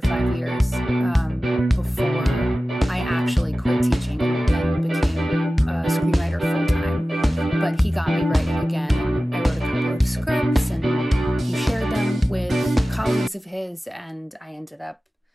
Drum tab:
HH |x-x-x-x-|x-x-x-x-|x-x-x-x-|x-x-x-x-|
CP |--------|--x---x-|--x---x-|--x---x-|
SD |--------|--o---o-|--o---o-|--o---o-|
BD |o-o-o-o-|o-o-o-o-|o-o-o-o-|o-o-o-o-|

HH |x-x-x-x-|xoxoxoxo|
CP |--x---x-|--x---x-|
SD |--o---o-|--o---o-|
BD |o-o-o-o-|o-o-o-o-|